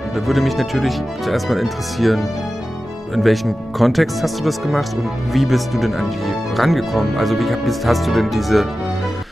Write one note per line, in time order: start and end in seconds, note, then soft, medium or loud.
0.00 0.06 C#2 loud
0.00 0.06 E3 loud
0.00 0.21 A3 medium
0.00 0.24 A3 medium
0.00 0.06 A3 loud
0.00 0.24 C#4 medium
0.00 0.06 C#4 loud
0.00 0.27 D4 loud
0.00 0.06 E4 loud
0.00 0.23 C#5 medium
0.00 0.22 D5 medium
0.00 0.25 D5 loud
0.12 0.17 C#2 medium
0.12 0.17 E3 medium
0.12 0.17 A3 loud
0.12 0.18 B3 medium
0.12 0.17 D4 medium
0.23 0.66 E1 loud
0.23 0.66 E2 loud
0.23 0.68 E2 loud
0.23 0.32 E3 loud
0.23 0.32 A3 loud
0.23 1.19 A3 medium
0.23 0.32 C#4 medium
0.23 0.48 E4 loud
0.23 0.31 G4 medium
0.23 0.72 C#5 medium
0.23 0.46 E5 loud
0.23 0.48 E5 loud
0.46 0.56 E3 medium
0.46 0.57 A3 medium
0.46 0.57 A3 loud
0.46 0.54 C#4 medium
0.46 0.57 C#4 medium
0.46 0.55 G4 medium
0.46 0.74 A4 loud
0.46 0.71 A5 loud
0.46 0.55 A5 loud
0.70 1.12 D2 medium
0.70 1.12 D2 loud
0.70 0.79 A3 medium
0.70 0.78 D4 medium
0.70 0.78 F#4 medium
0.70 0.83 G#4 loud
0.70 1.20 D5 medium
0.70 0.77 G#5 loud
0.70 0.83 G#5 loud
0.84 1.06 F#4 loud
0.84 0.92 F#5 loud
0.84 0.90 F#5 loud
0.93 1.02 A3 medium
0.93 1.04 A3 medium
0.93 1.01 D4 medium
0.93 1.03 D4 medium
0.93 1.01 F#4 medium
1.07 1.12 E4 medium
1.07 1.18 E5 loud
1.07 1.13 E5 medium
1.16 1.60 F#1 medium
1.16 1.59 F#2 loud
1.16 1.26 A3 medium
1.16 2.12 B3 medium
1.16 1.26 B3 medium
1.16 1.24 D#4 medium
1.16 1.24 F#4 medium
1.16 1.30 F#4 loud
1.16 1.68 D#5 loud
1.16 1.25 F#5 loud
1.39 1.48 A3 medium
1.39 1.49 B3 medium
1.39 1.50 B3 loud
1.39 1.47 D#4 medium
1.39 1.50 D#4 medium
1.39 1.47 F#4 medium
1.39 1.65 B4 loud
1.39 1.50 B5 loud
1.39 1.49 B5 loud
1.63 2.07 E1 loud
1.63 2.06 E2 medium
1.63 1.72 G#3 medium
1.63 1.72 B3 medium
1.63 1.71 E4 medium
1.63 1.71 G#4 medium
1.63 1.79 A4 loud
1.63 2.12 E5 medium
1.63 1.70 A5 loud
1.63 1.71 A5 loud
1.78 2.01 G#4 medium
1.78 2.00 G#5 loud
1.78 1.84 G#5 loud
1.87 1.96 G#3 medium
1.87 1.96 B3 medium
1.87 1.98 B3 loud
1.87 1.95 E4 medium
1.87 1.98 E4 medium
1.87 1.95 G#4 medium
2.01 2.07 F#4 medium
2.01 2.07 F#5 medium
2.01 2.06 F#5 loud
2.10 2.55 F#1 loud
2.10 2.55 F#2 loud
2.10 2.20 F#3 medium
2.10 2.62 A3 medium
2.10 2.20 A3 medium
2.10 2.18 D4 medium
2.10 2.18 A4 medium
2.10 2.80 D5 medium
2.10 2.38 D5 loud
2.10 2.36 D5 loud
2.14 2.59 A3 medium
2.14 2.24 D4 loud
2.14 2.59 D4 medium
2.34 2.44 F#3 medium
2.34 2.44 A3 medium
2.34 2.43 D4 medium
2.34 2.63 G#4 medium
2.34 2.42 A4 medium
2.34 2.60 G#5 medium
2.34 2.61 G#5 loud
2.59 3.04 E1 medium
2.59 3.04 E2 medium
2.59 2.67 G#3 medium
2.59 3.08 G#3 medium
2.59 3.10 G#3 medium
2.59 2.67 B3 medium
2.59 2.67 D4 medium
2.59 3.09 D4 medium
2.59 2.67 E4 medium
2.59 2.88 F#4 medium
2.59 2.66 F#5 medium
2.59 2.86 F#5 medium
2.82 2.93 G#3 medium
2.82 2.93 B3 medium
2.82 2.90 D4 medium
2.82 2.91 E4 medium
2.82 2.91 E5 medium
2.82 3.10 E5 medium
2.87 3.11 E4 medium
3.07 3.53 A1 medium
3.07 3.16 A2 soft
3.07 3.54 A2 medium
3.07 3.16 E3 medium
3.07 3.16 A3 medium
3.07 3.82 A3 medium
3.07 3.85 A3 medium
3.07 3.15 C#4 soft
3.07 3.85 C#4 medium
3.07 3.15 E4 medium
3.07 3.59 C#5 medium
3.11 3.59 C#4 medium
3.11 3.81 C#5 medium
3.17 3.25 A2 soft
3.26 3.32 A2 soft
3.33 3.41 A2 soft
3.33 3.42 E3 soft
3.33 3.42 A3 medium
3.33 3.41 C#4 medium
3.33 3.41 E4 medium
3.42 3.49 A2 medium
3.50 3.56 A2 medium
3.58 4.03 A1 medium
3.58 3.64 A2 medium
3.58 4.03 A2 medium
3.58 3.67 E3 medium
3.58 3.68 A3 soft
3.58 3.66 C#4 medium
3.58 3.66 E4 medium
3.66 3.72 A2 medium
3.73 3.79 A2 medium
3.80 3.88 A2 medium
3.80 3.91 E3 soft
3.80 3.91 A3 soft
3.80 3.90 C#4 soft
3.80 3.91 E4 soft
3.89 3.95 A2 medium
3.97 4.03 A2 loud
4.07 4.50 A1 medium
4.07 4.50 A2 loud
4.07 4.76 A2 loud
4.07 4.19 E3 medium
4.07 4.19 A3 medium
4.07 4.99 A3 medium
4.07 4.19 E4 medium
4.07 4.15 E4 loud
4.07 4.99 E4 medium
4.07 4.20 E4 medium
4.07 4.19 A4 medium
4.07 5.00 C#5 medium
4.07 4.31 E5 loud
4.07 4.14 C#6 medium
4.20 4.32 C#4 medium
4.20 4.32 A4 medium
4.31 4.43 E3 medium
4.31 4.44 A3 medium
4.31 4.44 E4 medium
4.31 4.43 E4 medium
4.31 4.55 A4 medium
4.31 4.43 A4 medium
4.31 4.55 A5 medium
4.31 4.39 C#6 medium
4.42 4.55 C#4 medium
4.42 4.55 A4 medium
4.54 4.98 A1 medium
4.54 4.97 A2 medium
4.54 4.66 E3 medium
4.54 4.66 A3 medium
4.54 4.66 E4 medium
4.54 4.67 E4 medium
4.54 4.67 G#4 medium
4.54 4.68 A4 medium
4.54 4.68 G#5 loud
4.54 4.63 C#6 medium
4.66 4.79 C#4 medium
4.66 4.91 F#4 medium
4.66 4.79 A4 medium
4.66 4.92 F#5 loud
4.78 4.90 E3 medium
4.78 4.91 A3 medium
4.78 4.91 E4 medium
4.78 4.90 E4 medium
4.78 4.87 C#6 medium
4.82 4.92 A4 medium
4.90 5.03 C#4 medium
4.90 5.03 E4 medium
4.90 5.03 A4 medium
4.90 5.04 E5 medium
5.01 5.45 B1 loud
5.01 5.45 B2 loud
5.01 5.15 E3 medium
5.01 5.98 G#3 medium
5.01 5.13 B3 medium
5.01 5.95 D4 loud
5.01 5.13 E4 medium
5.01 5.96 E4 medium
5.01 5.15 E4 medium
5.01 5.97 B4 medium
5.01 5.99 D5 loud
5.01 5.10 B5 medium
5.05 5.15 G#4 medium
5.14 5.27 G#3 medium
5.14 5.27 D4 medium
5.26 5.38 E3 medium
5.26 5.38 B3 medium
5.26 5.38 E4 medium
5.26 5.39 E4 medium
5.26 5.39 G#4 medium
5.26 5.35 B5 medium
5.38 5.51 G#3 medium
5.38 5.50 D4 medium
5.50 5.92 B1 medium
5.50 5.93 B2 medium
5.50 5.62 E3 medium
5.50 5.61 B3 medium
5.50 5.61 E4 medium
5.50 5.62 E4 medium
5.50 5.63 G#4 medium
5.50 5.58 B5 medium
5.62 5.74 G#3 medium
5.62 5.74 D4 medium
5.73 5.85 E3 medium
5.73 5.86 B3 medium
5.73 5.86 E4 medium
5.73 5.86 G#4 medium
5.73 5.82 B5 medium
5.85 5.97 G#3 medium
5.85 5.97 D4 medium
5.97 6.40 A1 loud
5.97 6.39 A2 loud
5.97 6.64 A2 loud
5.97 6.08 E3 medium
5.97 6.92 A3 loud
5.97 6.09 C#4 medium
5.97 6.06 E4 loud
5.97 6.09 E4 medium
5.97 6.90 E4 medium
5.97 6.10 A4 medium
5.97 6.90 C#5 medium
5.97 6.22 E5 loud
5.97 6.05 C#6 medium
6.09 6.21 A3 medium
6.09 6.21 E4 medium
6.21 6.32 E3 medium
6.21 6.34 C#4 medium
6.21 6.33 E4 medium
6.21 6.44 A4 loud
6.21 6.34 A4 medium
6.21 6.45 A5 loud
6.21 6.29 C#6 medium
6.32 6.45 A3 medium
6.32 6.45 E4 medium
6.43 6.86 A1 loud
6.43 6.86 A2 medium
6.43 6.56 E3 medium
6.43 6.55 C#4 medium
6.43 6.56 E4 medium
6.43 6.57 G#4 loud
6.43 6.57 A4 medium
6.43 6.50 G#5 loud
6.43 6.52 C#6 medium
6.55 6.68 A3 medium
6.55 6.68 E4 medium
6.55 6.80 F#4 medium
6.55 6.66 F#5 loud
6.67 6.78 E3 medium
6.67 6.79 C#4 medium
6.67 6.79 E4 medium
6.67 6.80 A4 medium
6.67 6.76 C#6 medium
6.79 6.92 A3 medium
6.79 6.91 E4 loud
6.79 6.92 E4 medium
6.79 6.92 E5 loud
6.91 7.33 C#2 loud
6.91 7.02 E3 loud
6.91 7.84 A3 loud
6.91 7.84 C#4 loud
6.91 7.03 C#4 medium
6.91 7.03 E4 loud
6.91 7.84 E4 loud
6.91 7.03 A4 medium
6.91 7.85 C#5 loud
6.91 7.83 C#5 loud
6.91 6.99 C#6 medium
7.03 7.15 A3 medium
7.03 7.15 E4 medium
7.15 7.26 E3 medium
7.15 7.27 C#4 medium
7.15 7.26 E4 medium
7.15 7.27 A4 medium
7.15 7.21 C#6 medium
7.26 7.38 A3 medium
7.26 7.38 E4 medium
7.37 7.79 C#2 medium
7.37 7.79 C#2 loud
7.37 7.49 E3 medium
7.37 7.48 C#4 medium
7.37 7.49 E4 medium
7.37 7.49 A4 medium
7.37 7.46 C#6 medium
7.50 7.62 A3 medium
7.50 7.62 E4 medium
7.61 7.73 E3 medium
7.61 7.73 C#4 medium
7.61 7.73 E4 medium
7.61 7.73 A4 medium
7.61 7.69 C#6 medium
7.73 7.84 A3 medium
7.73 7.85 E4 medium
7.84 8.26 E1 loud
7.84 8.26 E2 loud
7.84 8.28 E2 loud
7.84 8.33 G3 loud
7.84 7.94 A3 medium
7.84 7.93 C#4 medium
7.84 7.92 E4 loud
7.84 8.32 E4 loud
7.84 8.28 A4 loud
7.84 8.08 E5 loud
7.84 8.33 C#6 medium
8.07 8.16 A3 loud
8.07 8.16 A3 medium
8.07 8.16 C#4 medium
8.07 8.16 G4 loud
8.07 8.15 A4 loud
8.07 8.16 C#5 loud
8.07 8.16 A5 loud
8.31 8.73 D2 loud
8.31 8.78 F#3 medium
8.31 8.39 A3 medium
8.31 8.80 D4 loud
8.31 8.39 D4 medium
8.31 8.36 G#4 loud
8.31 8.78 A4 loud
8.31 8.36 G#5 loud
8.31 8.80 D6 medium
8.42 8.66 F#4 medium
8.42 8.66 F#5 loud
8.54 8.62 A3 medium
8.54 8.63 A3 loud
8.54 8.62 D4 medium
8.54 8.63 F#4 loud
8.54 8.63 D5 medium
8.66 8.78 E4 loud
8.66 8.72 E5 loud
8.77 9.20 F#1 loud
8.77 9.20 F#2 loud
8.77 9.23 F#3 medium
8.77 9.23 B3 loud
8.77 8.86 B3 medium
8.77 8.86 D#4 medium
8.77 9.01 F#4 loud
8.77 9.23 A4 medium
8.77 9.01 F#5 loud
8.77 9.23 D#6 medium
9.01 9.11 A3 medium
9.01 9.10 B3 medium
9.01 9.10 D#4 medium
9.01 9.11 D#4 loud
9.01 9.23 B4 loud
9.01 9.10 B4 loud
9.01 9.23 B5 loud